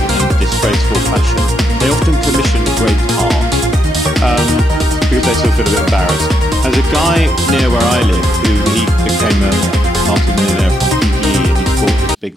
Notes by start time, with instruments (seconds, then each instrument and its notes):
Already playing: analog synth pad C3 C4 D#4 G4
0.09 analog synth bass C2, synth arpeggio sound A#3, supersaw synth C5 F5, digital synth lead F6, open hi-hat
0.20 analog synth bass C#2, supersaw synth G4, synth arpeggio sound C5, digital synth lead G5, closed hi-hat, shaker
0.30 synth arpeggio sound A#3, analog synth pad A#3 C#4 F4, supersaw synth C#5 F5, digital synth lead F6, kick, closed hi-hat, shaker
0.41 analog synth bass A#1, supersaw synth A#4, digital synth lead A#5, closed hi-hat, shaker
0.52 analog synth bass A#1, supersaw synth A#4, digital synth lead A#5, open hi-hat
0.62 analog synth bass A#1, synth arpeggio sound C#4, supersaw synth C5 D#5, digital synth lead D#6, closed hi-hat, shaker
0.73 supersaw synth A#4, synth arpeggio sound A#4, digital synth lead A#5, kick, snare, closed hi-hat, shaker
0.84 analog synth bass A#1, supersaw synth A#4, digital synth lead A#5, closed hi-hat, shaker
0.95 analog synth bass A#1, synth arpeggio sound C#4, supersaw synth G#4 C5, digital synth lead C6, open hi-hat
1.05 analog synth bass A#1, synth arpeggio sound A#3, supersaw synth A#4, digital synth lead A#5, closed hi-hat, shaker
1.16 synth arpeggio sound F4, supersaw synth G#4 C5, digital synth lead C6, kick, closed hi-hat, shaker
1.27 analog synth bass A#1, synth arpeggio sound F4, supersaw synth A#4, digital synth lead A#5, closed hi-hat, shaker
1.37 analog synth bass A#2, synth arpeggio sound A#3, supersaw synth G#4 C5, digital synth lead C6, kick, open hi-hat
1.48 analog synth bass A#1, supersaw synth A#4, digital synth lead A#5, closed hi-hat, shaker
1.59 supersaw synth A#4, synth arpeggio sound A#4, digital synth lead A#5, kick, snare, closed hi-hat, shaker
1.69 analog synth bass A#2, synth arpeggio sound A#3, supersaw synth A#4, digital synth lead A#5, closed hi-hat, shaker
1.80 analog synth bass C2, synth arpeggio sound C#4, supersaw synth G#4 C5, digital synth lead C6, open hi-hat
1.91 analog synth bass A#1, supersaw synth A#4, digital synth lead A#5, closed hi-hat, shaker
2.02 synth arpeggio sound A#3, supersaw synth A#4 C#5, digital synth lead C#6, kick, closed hi-hat, shaker
2.12 analog synth bass A#1, supersaw synth F4, digital synth lead F5, closed hi-hat, shaker
2.23 analog synth bass A#1, supersaw synth F4, digital synth lead F5, open hi-hat
2.34 analog synth bass A#1, synth arpeggio sound C#4, supersaw synth G#4 C5, digital synth lead C6, closed hi-hat, shaker
2.45 supersaw synth F4, synth arpeggio sound A#4, digital synth lead F5, kick, snare, closed hi-hat, shaker
2.55 analog synth bass A#1, supersaw synth F4, digital synth lead F5, closed hi-hat, shaker
2.66 analog synth bass A#1, synth arpeggio sound C#4, supersaw synth F4 G#4, digital synth lead G#5, open hi-hat
2.77 analog synth bass A#1, synth arpeggio sound A#3, supersaw synth F4, digital synth lead F5, closed hi-hat, shaker
2.87 supersaw synth F4 G#4, synth arpeggio sound F4, digital synth lead G#5, kick, snare, closed hi-hat, shaker
2.98 analog synth bass A#1, supersaw synth F4, synth arpeggio sound F4, digital synth lead F5, closed hi-hat, shaker
3.09 analog synth bass A#2, synth arpeggio sound A#3, supersaw synth F4 G#4, digital synth lead G#5, open hi-hat
3.19 analog synth bass A#1, supersaw synth F4, digital synth lead F5, closed hi-hat, shaker
3.30 supersaw synth F4, synth arpeggio sound A#4, kick, snare, closed hi-hat, shaker
3.41 analog synth bass A#2, synth arpeggio sound A#3, supersaw synth F4, digital synth lead F5, closed hi-hat, shaker
3.52 analog synth bass C2, synth arpeggio sound C#4, supersaw synth F4 G#4, digital synth lead G#5, open hi-hat
3.62 analog synth bass A#1, supersaw synth F4, digital synth lead F5, closed hi-hat, shaker
3.73 analog synth pad D#3 D#4 G4 A#4, synth arpeggio sound D#4, supersaw synth G4 D#5, digital synth lead D#6, kick, closed hi-hat, shaker
3.84 analog synth bass D#2, supersaw synth D#4, digital synth lead D#5, closed hi-hat, shaker
3.94 analog synth bass D#2, supersaw synth D#4, digital synth lead D#5, open hi-hat
4.05 analog synth bass D#2, synth arpeggio sound G4, supersaw synth A#4 C#5, digital synth lead C#6, closed hi-hat, shaker
4.16 supersaw synth D#4, digital synth lead D#5, synth arpeggio sound D#5, kick, snare, closed hi-hat, shaker
4.27 analog synth bass D#2, supersaw synth D#4, digital synth lead D#5, closed hi-hat, shaker
4.37 analog synth bass D#2, supersaw synth G4 A#4, synth arpeggio sound G4, digital synth lead A#5, open hi-hat
4.48 analog synth bass D#2, supersaw synth D#4, synth arpeggio sound D#4, digital synth lead D#5, closed hi-hat, shaker
4.59 supersaw synth G4 A#4, synth arpeggio sound A#4, digital synth lead A#5, kick, closed hi-hat, shaker
4.69 analog synth bass D#2, supersaw synth D#4, synth arpeggio sound A#4, digital synth lead D#5, closed hi-hat, shaker
4.80 analog synth bass D#1, synth arpeggio sound D#4, supersaw synth G4 A#4, digital synth lead A#5, kick, open hi-hat
4.91 analog synth bass D#2, supersaw synth D#4, digital synth lead D#5, closed hi-hat, shaker
5.02 supersaw synth D#4, digital synth lead D#5, synth arpeggio sound D#5, kick, snare, closed hi-hat, shaker
5.12 analog synth bass D#1, supersaw synth D#4, synth arpeggio sound D#4, digital synth lead D#5, closed hi-hat, shaker
5.23 analog synth bass F2, supersaw synth G4 A#4, synth arpeggio sound G4, digital synth lead A#5, open hi-hat
5.34 analog synth bass D#2, supersaw synth D#4, digital synth lead D#5, closed hi-hat, shaker
5.44 synth arpeggio sound D#4, supersaw synth D#5 G5, digital synth lead G6, kick, closed hi-hat, shaker
5.55 analog synth bass D#2, supersaw synth A#4, digital synth lead A#5, closed hi-hat, shaker
5.66 analog synth bass D#2, supersaw synth A#4, digital synth lead A#5, open hi-hat
5.77 analog synth bass D#2, synth arpeggio sound G4, supersaw synth C#5 F5, digital synth lead F6, closed hi-hat, shaker
5.87 supersaw synth A#4, synth arpeggio sound D#5, digital synth lead A#5, kick, snare, closed hi-hat, shaker
5.98 analog synth bass D#2, supersaw synth A#4, digital synth lead A#5, closed hi-hat, shaker
6.09 analog synth bass D#2, synth arpeggio sound G4, supersaw synth A#4 C#5, digital synth lead C#6, open hi-hat
6.20 analog synth bass D#2, synth arpeggio sound D#4, supersaw synth A#4, digital synth lead A#5, closed hi-hat, shaker
6.30 supersaw synth A#4 C#5, synth arpeggio sound A#4, digital synth lead C#6, kick, snare, closed hi-hat, shaker
6.41 analog synth bass D#2, supersaw synth A#4, synth arpeggio sound A#4, digital synth lead A#5, closed hi-hat, shaker
6.52 analog synth bass D#1, supersaw synth D#4 C5, synth arpeggio sound D#4, digital synth lead C6, kick, open hi-hat
6.62 analog synth bass D#2, supersaw synth A#4, digital synth lead A#5, closed hi-hat, shaker
6.73 synth arpeggio sound G4, supersaw synth A#4, digital synth lead A#5, kick, snare, closed hi-hat, shaker
6.84 analog synth bass D#2, synth arpeggio sound G4, supersaw synth A#4, digital synth lead A#5, closed hi-hat, shaker
6.95 analog synth bass D#1, synth arpeggio sound C#4, supersaw synth D#4 C5, digital synth lead C6, open hi-hat
7.05 analog synth bass D#2, supersaw synth A#4, digital synth lead A#5, closed hi-hat, shaker
7.16 analog synth pad F3 C4 G#4, synth arpeggio sound F3, supersaw synth D#5 G5, digital synth lead G6, kick, closed hi-hat, shaker
7.27 analog synth bass F2, supersaw synth C5, digital synth lead C6, closed hi-hat, shaker
7.37 analog synth bass F2, supersaw synth C5, digital synth lead C6, open hi-hat
7.48 analog synth bass F2, synth arpeggio sound G#3, supersaw synth G#4 F5, digital synth lead F6, closed hi-hat, shaker
7.59 synth arpeggio sound F4, supersaw synth C5, digital synth lead C6, kick, snare, closed hi-hat, shaker
7.70 analog synth bass F2, supersaw synth C5, digital synth lead C6, closed hi-hat, shaker
7.80 analog synth bass F2, synth arpeggio sound G#3, supersaw synth F4 C#5, digital synth lead C#6, open hi-hat
7.91 analog synth bass F2, synth arpeggio sound F3, supersaw synth C5, digital synth lead C6, closed hi-hat, shaker
8.02 synth arpeggio sound C4, supersaw synth F4 C#5, digital synth lead C#6, kick, closed hi-hat, shaker
8.13 analog synth bass F2, synth arpeggio sound C4, supersaw synth C5, digital synth lead C6, closed hi-hat, shaker
8.23 analog synth bass F1, synth arpeggio sound F3, supersaw synth G#4 C5, digital synth lead C6, kick, open hi-hat
8.34 analog synth bass F2, supersaw synth C5, digital synth lead C6, closed hi-hat, shaker
8.45 synth arpeggio sound F4, supersaw synth C5, digital synth lead C6, kick, snare, closed hi-hat, shaker
8.55 analog synth bass F1, synth arpeggio sound F3, supersaw synth C5, digital synth lead C6, closed hi-hat, shaker
8.66 analog synth bass G2, synth arpeggio sound G#3, supersaw synth F4 C#5, digital synth lead C#6, open hi-hat
8.77 analog synth bass F2, supersaw synth C5, digital synth lead C6, closed hi-hat, shaker
8.87 synth arpeggio sound F3, supersaw synth G#4 F5, digital synth lead F6, kick, closed hi-hat, shaker
8.98 analog synth bass F2, supersaw synth F4, digital synth lead F5, closed hi-hat, shaker
9.09 analog synth bass F2, supersaw synth F4, digital synth lead F5, open hi-hat
9.20 analog synth bass F2, synth arpeggio sound G#3, supersaw synth C5 D#5, digital synth lead D#6, shaker
9.30 supersaw synth F4, synth arpeggio sound F4, digital synth lead F5, kick, snare, closed hi-hat, shaker
9.41 analog synth bass F2, supersaw synth F4, digital synth lead F5, closed hi-hat, shaker
9.52 analog synth bass F2, synth arpeggio sound G#3, supersaw synth G#4 C5, digital synth lead C6, open hi-hat
9.62 analog synth bass F2, synth arpeggio sound F3, supersaw synth F4, digital synth lead F5, closed hi-hat, shaker
9.73 synth arpeggio sound C4, supersaw synth G#4 C5, digital synth lead C6, kick, snare, closed hi-hat, shaker
9.84 analog synth bass F2, synth arpeggio sound C4, supersaw synth F4, digital synth lead F5, closed hi-hat, shaker
9.95 analog synth bass F1, synth arpeggio sound F3, supersaw synth G#4 C5, digital synth lead C6, open hi-hat
10.05 analog synth bass F2, supersaw synth F4, digital synth lead F5, closed hi-hat, shaker
10.16 supersaw synth F4, synth arpeggio sound F4, digital synth lead F5, kick, snare, closed hi-hat, shaker
10.27 analog synth bass F1, synth arpeggio sound F3, supersaw synth F4, digital synth lead F5, closed hi-hat, shaker
10.37 analog synth bass G2, synth arpeggio sound G#3, supersaw synth G#4 C5, digital synth lead C6, open hi-hat
10.48 analog synth bass F2, supersaw synth F4, digital synth lead F5, closed hi-hat, shaker
10.59 analog synth pad C3 C4 D#4, synth arpeggio sound C4, supersaw synth C5 D#5, digital synth lead D#6, kick, closed hi-hat, shaker
10.70 analog synth bass C2, supersaw synth G4, digital synth lead G5, closed hi-hat, shaker
10.80 analog synth bass C2, supersaw synth G4, digital synth lead G5, open hi-hat
10.91 analog synth bass C2, supersaw synth D#4 C5, synth arpeggio sound D#4, digital synth lead C6, closed hi-hat, shaker
11.02 supersaw synth G4, synth arpeggio sound C5, digital synth lead G5, kick, snare, closed hi-hat, shaker
11.12 analog synth bass C2, supersaw synth G4, digital synth lead G5, closed hi-hat, shaker
11.23 analog synth bass C2, synth arpeggio sound D#4, supersaw synth G4 A#4, digital synth lead A#5, open hi-hat
11.34 analog synth bass C2, synth arpeggio sound C4, supersaw synth G4, digital synth lead G5, closed hi-hat, shaker
11.44 supersaw synth G4 A#4, synth arpeggio sound G4, digital synth lead A#5, kick, closed hi-hat, shaker
11.55 analog synth bass C2, supersaw synth G4, synth arpeggio sound G4, digital synth lead G5, closed hi-hat, shaker
11.66 analog synth bass G1, synth arpeggio sound C4, supersaw synth G4 A#4, digital synth lead A#5, kick, open hi-hat
11.77 analog synth bass C2, supersaw synth G4, digital synth lead G5, closed hi-hat, shaker
11.87 supersaw synth G4, synth arpeggio sound C5, kick, snare, closed hi-hat, shaker
11.98 analog synth bass G1, synth arpeggio sound C4, supersaw synth G4, digital synth lead G5, closed hi-hat, shaker
12.09 analog synth bass C#2, synth arpeggio sound D#4, supersaw synth G4 A#4, digital synth lead A#5, open hi-hat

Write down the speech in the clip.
in a disgraceful fashion, they often commission great art um, because they sort of feel a bit embarrassed. There's a guy near where I live who he became a, a multimillionaire from PPE and he's bought this big